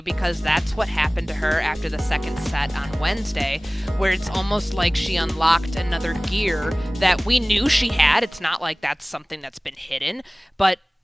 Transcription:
0.10 wobble bass G#1, grand piano B3 G#4 A#4 D#5, kick, closed hi-hat, tambourine
0.24 closed hi-hat
0.32 closed hi-hat, open hi-hat, tambourine
0.48 wobble bass G#1, closed hi-hat, tambourine
0.57 kick, snare, closed hi-hat, tambourine
0.71 wobble bass G#1, tambourine
0.80 wobble bass G#1, closed hi-hat, open hi-hat, tambourine
0.95 closed hi-hat, tambourine
1.04 wobble bass A#1, kick, closed hi-hat, tambourine
1.19 closed hi-hat, tambourine
1.28 wobble bass G#1, closed hi-hat, open hi-hat, tambourine
1.42 soft synth lead F#4, closed hi-hat, tambourine
1.51 kick, snare, closed hi-hat, tambourine
1.66 soft synth lead G#4, closed hi-hat, tambourine
1.75 wobble bass G#1, closed hi-hat, open hi-hat, tambourine
1.89 closed hi-hat, tambourine
1.98 wobble bass G#1, grand piano B3 G#4 A#4 F#5, kick, closed hi-hat, tambourine
2.13 soft synth lead F#4, closed hi-hat, tambourine
2.22 closed hi-hat, open hi-hat, tambourine
2.36 wobble bass G#1, closed hi-hat, tambourine
2.45 kick, snare, closed hi-hat, tambourine
2.59 wobble bass G#1, closed hi-hat, tambourine
2.69 wobble bass G#1, closed hi-hat, open hi-hat, tambourine
2.84 wobble bass G#1, closed hi-hat, tambourine
2.92 grand piano B3 G#4 A#4 D#5, kick, snare, closed hi-hat, tambourine
3.07 snare, closed hi-hat, tambourine
3.17 wobble bass G#1, closed hi-hat, open hi-hat, tambourine
3.31 closed hi-hat, tambourine
3.40 kick, snare, closed hi-hat, tambourine
3.55 closed hi-hat, tambourine
3.64 wobble bass G#1, snare, closed hi-hat, open hi-hat, tambourine
3.78 closed hi-hat, tambourine
3.87 wobble bass G#1, analog synth pad G#3 B3 D#4 A#4, grand piano B3 G#4 A#4 D#5, kick, closed hi-hat, tambourine
4.02 closed hi-hat
4.11 closed hi-hat, open hi-hat, tambourine
4.25 wobble bass G#1, closed hi-hat, tambourine
4.34 kick, snare, closed hi-hat, tambourine
4.49 wobble bass G#1, tambourine
4.58 wobble bass G#1, closed hi-hat, open hi-hat, tambourine
4.73 closed hi-hat, tambourine
4.82 wobble bass A#1, kick, closed hi-hat, tambourine
4.96 closed hi-hat, tambourine
5.05 wobble bass G#1, closed hi-hat, open hi-hat, tambourine
5.20 soft synth lead F#4, closed hi-hat, tambourine
5.29 kick, snare, closed hi-hat, tambourine
5.43 soft synth lead D#4, closed hi-hat, tambourine
5.53 wobble bass G#1, closed hi-hat, open hi-hat, tambourine
5.67 closed hi-hat, tambourine
5.76 wobble bass G#1, grand piano B3 G#4 A#4 F#5, analog synth pad G#4, kick, closed hi-hat, tambourine
5.91 closed hi-hat, tambourine
6.00 closed hi-hat, open hi-hat, tambourine
6.15 wobble bass G#1, closed hi-hat, tambourine
6.24 kick, snare, closed hi-hat
6.38 wobble bass G#1, closed hi-hat, tambourine
6.48 wobble bass G#1, closed hi-hat, open hi-hat, tambourine
6.62 wobble bass A#1, soft synth lead G#4, closed hi-hat, tambourine
6.71 grand piano B3 G#4 A#4 D#5, soft synth lead G#4, kick, closed hi-hat, tambourine
6.86 closed hi-hat, tambourine
6.95 closed hi-hat, open hi-hat, tambourine
7.08 wobble bass F#1, closed hi-hat, tambourine
7.19 wobble bass G#1, kick, snare, closed hi-hat, open hi-hat, tambourine
7.33 closed hi-hat, tambourine
7.42 closed hi-hat, open hi-hat, tambourine
7.56 wobble bass G#1, closed hi-hat, tambourine
7.66 wobble bass G#1, grand piano B3 G#4 A#4 D#5, kick, snare
7.89 wobble bass G#1, grand piano B3 G#4 A#4 D#5, kick, crash

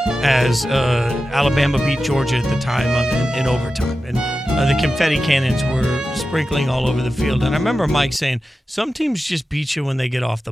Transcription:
Already playing: violin F5
0.06 upright bass A#1, steel-string acoustic guitar D3 F3 A#3 D4 G#4
0.10 violin D5
0.28 violin A#4
0.40 steel-string acoustic guitar D3 F3 A#3 D4 G#4
0.60 steel-string acoustic guitar A#3 D4 G#4, violin G#4
0.75 upright bass F1, steel-string acoustic guitar D3 F3 A#3 D4 G#4
1.09 steel-string acoustic guitar D3 F3 A#3 D4 G#4
1.31 violin B4
1.41 upright bass F#1, steel-string acoustic guitar D#3 F#3 C#4 D#4 A#4, violin C#5
1.76 upright bass A#1, steel-string acoustic guitar D#3 F#3 C#4 D#4 A#4, violin D#5
1.97 steel-string acoustic guitar C#4 D#4 A#4, violin B4
2.10 upright bass B1, steel-string acoustic guitar D#3 F#3 C#4 D#4 A#4, violin A#4
2.43 upright bass C#2, steel-string acoustic guitar D#3 F#3 C#4 D#4 A#4, violin C#5
2.63 muted upright bass stroke
2.68 violin D5
2.77 upright bass D#2, steel-string acoustic guitar D#3 A#3 C#4 G4 A#4, violin D#5
3.11 upright bass B1, steel-string acoustic guitar D#3 A#3 C#4 G4 A#4, violin E5
3.33 steel-string acoustic guitar C#4 G4 A#4
3.45 upright bass C#2, steel-string acoustic guitar D#3 A#3 C#4 G4 A#4
3.78 upright bass D#2, steel-string acoustic guitar D#3 A#3 C#4 G4 A#4
4.13 upright bass B1, steel-string acoustic guitar D#3 F#3 B3 D#4 G#4, violin F#5
4.47 upright bass C#2, steel-string acoustic guitar D#3 F#3 B3 D#4 G#4, violin F5
4.69 steel-string acoustic guitar B3 D#4 G#4
4.80 upright bass D#2, steel-string acoustic guitar D#3 F#3 B3 D#4 G#4, violin D#5
5.00 muted upright bass stroke
5.14 upright bass F#2, steel-string acoustic guitar D#3 F#3 B3 D#4 G#4, violin C#5
5.49 upright bass C#2, steel-string acoustic guitar C#3 E3 B3 C#4 G#4, violin D#5
5.72 violin E5
5.81 upright bass E2, steel-string acoustic guitar C#3 E3 B3 C#4 G#4, violin C#5
6.04 steel-string acoustic guitar B3 C#4 G#4
6.16 upright bass F#2, steel-string acoustic guitar C#3 E3 A#3 C#4 F#4, violin A#4
6.50 upright bass D#2, steel-string acoustic guitar C#3 E3 A#3 C#4 F#4
6.83 upright bass B1, steel-string acoustic guitar B2 F#3 A#3 D#4 F#4
7.18 upright bass C#2, steel-string acoustic guitar B2 F#3 A#3 D#4 F#4
7.40 steel-string acoustic guitar A#3 D#4 F#4
7.53 upright bass B1, steel-string acoustic guitar B2 F#3 A#3 D#4 F#4
7.86 upright bass A#1, steel-string acoustic guitar B2 F#3 A#3 D#4 F#4

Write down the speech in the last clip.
as uh, Alabama beat Georgia at the time on, in, in overtime. And uh, the confetti cannons were sprinkling all over the field. And I remember Mike saying, Some teams just beat you when they get off the